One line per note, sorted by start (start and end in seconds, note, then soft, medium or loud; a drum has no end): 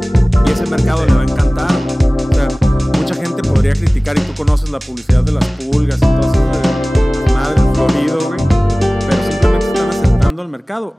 0.00 0.12 G1 loud
0.00 0.26 G2 medium
0.00 0.26 G3 medium
0.00 0.26 A#3 medium
0.00 0.27 F4 medium
0.00 0.27 A4 loud
0.00 closed hi-hat medium
0.15 0.40 A#1 loud
0.15 kick loud
0.15 closed hi-hat medium
0.32 0.90 G2 medium
0.32 0.90 G3 medium
0.32 0.90 A#3 medium
0.32 0.91 F4 medium
0.32 0.91 A4 loud
0.32 kick loud
0.32 closed hi-hat medium
0.47 snare loud
0.47 closed hi-hat medium
0.66 closed hi-hat medium
0.78 1.03 B1 medium
0.78 closed hi-hat medium
0.96 closed hi-hat medium
1.07 2.59 C2 loud
1.07 1.66 C3 medium
1.07 1.66 C4 medium
1.07 1.66 D4 medium
1.07 1.67 E4 medium
1.07 1.67 G4 loud
1.07 kick loud
1.07 closed hi-hat medium
1.28 closed hi-hat medium
1.39 kick medium
1.39 closed hi-hat medium
1.59 closed hi-hat medium
1.68 2.56 C3 loud
1.68 2.56 C4 medium
1.68 2.56 D4 medium
1.68 2.57 E4 medium
1.68 2.57 G4 loud
1.68 snare loud
1.68 closed hi-hat medium
1.89 closed hi-hat medium
2.00 kick loud
2.00 closed hi-hat medium
2.19 closed hi-hat medium
2.32 kick medium
2.32 closed hi-hat medium
2.50 closed hi-hat medium
2.62 2.88 C2 medium
2.62 3.20 C3 loud
2.62 3.20 C4 medium
2.62 3.21 D4 medium
2.62 3.21 E4 medium
2.62 3.21 G4 loud
2.62 kick medium
2.62 closed hi-hat medium
2.80 closed hi-hat medium
2.94 snare loud
2.94 closed hi-hat medium
3.13 closed hi-hat medium
3.24 3.53 C3 medium
3.24 3.54 C4 medium
3.24 3.54 D4 medium
3.24 3.54 E4 medium
3.24 3.54 G4 medium
3.24 closed hi-hat medium
3.43 3.53 F#1 medium
3.43 closed hi-hat medium
3.56 5.06 G1 loud
3.56 kick loud
3.56 closed hi-hat loud
3.75 closed hi-hat medium
3.86 kick loud
3.86 snare soft
3.86 closed hi-hat medium
4.06 closed hi-hat medium
4.16 snare loud
4.16 closed hi-hat medium
4.36 closed hi-hat medium
4.48 kick loud
4.48 closed hi-hat medium
4.66 closed hi-hat medium
4.81 closed hi-hat medium
4.97 closed hi-hat medium
5.09 5.35 A#1 loud
5.09 kick loud
5.09 closed hi-hat medium
5.27 closed hi-hat medium
5.41 snare loud
5.41 closed hi-hat medium
5.60 closed hi-hat medium
5.72 5.97 B1 medium
5.72 closed hi-hat medium
5.91 closed hi-hat medium
6.02 7.54 C2 loud
6.02 6.60 C3 medium
6.02 8.15 G3 medium
6.02 6.61 C4 medium
6.02 6.61 D4 medium
6.02 6.30 E4 loud
6.02 8.15 E4 medium
6.02 6.61 E4 medium
6.02 6.62 G4 loud
6.02 8.15 C5 loud
6.02 kick loud
6.02 closed hi-hat loud
6.22 closed hi-hat medium
6.34 6.92 G4 medium
6.34 kick loud
6.34 closed hi-hat medium
6.53 closed hi-hat medium
6.63 7.50 C3 loud
6.63 7.51 C4 medium
6.63 7.51 D4 medium
6.63 7.51 E4 medium
6.63 7.52 G4 loud
6.63 snare loud
6.63 closed hi-hat medium
6.84 closed hi-hat medium
6.95 7.24 A4 medium
6.95 kick loud
6.95 closed hi-hat medium
7.14 closed hi-hat medium
7.27 7.73 G4 medium
7.27 kick medium
7.27 closed hi-hat loud
7.44 closed hi-hat medium
7.57 7.82 C2 loud
7.57 8.15 C3 loud
7.57 8.15 C4 medium
7.57 8.15 D4 medium
7.57 8.16 E4 medium
7.57 8.16 G4 loud
7.57 kick loud
7.57 closed hi-hat medium
7.75 7.88 E4 medium
7.75 closed hi-hat medium
7.89 snare loud
7.89 closed hi-hat medium
8.08 closed hi-hat medium
8.18 8.48 C3 medium
8.18 8.48 C4 medium
8.18 8.49 D4 medium
8.18 8.49 E4 medium
8.18 8.49 G4 medium
8.18 closed hi-hat medium
8.38 8.48 F#1 medium
8.38 closed hi-hat medium
8.49 10.01 G1 loud
8.49 9.37 G2 loud
8.49 9.37 G3 medium
8.49 10.30 A#3 loud
8.49 9.37 A#3 medium
8.49 8.78 F4 loud
8.49 9.37 F4 medium
8.49 10.30 G4 medium
8.49 9.38 A4 loud
8.49 10.30 D5 loud
8.49 kick loud
8.49 closed hi-hat loud
8.70 closed hi-hat medium
8.81 9.40 G4 medium
8.81 closed hi-hat medium
9.01 closed hi-hat medium
9.11 snare loud
9.11 closed hi-hat medium
9.31 closed hi-hat medium
9.42 10.15 G2 medium
9.42 10.16 G3 medium
9.42 10.16 A#3 medium
9.42 10.16 F4 medium
9.42 9.72 A4 medium
9.42 10.17 A4 loud
9.42 kick loud
9.42 closed hi-hat medium
9.61 closed hi-hat medium
9.74 10.20 G4 medium
9.74 closed hi-hat medium
9.92 closed hi-hat medium
10.04 10.30 A#1 loud
10.04 kick loud
10.04 closed hi-hat medium
10.22 10.30 G2 medium
10.22 10.30 G3 medium
10.22 10.30 A#3 medium
10.22 10.30 F4 medium
10.22 10.30 A4 loud
10.22 kick loud
10.22 closed hi-hat medium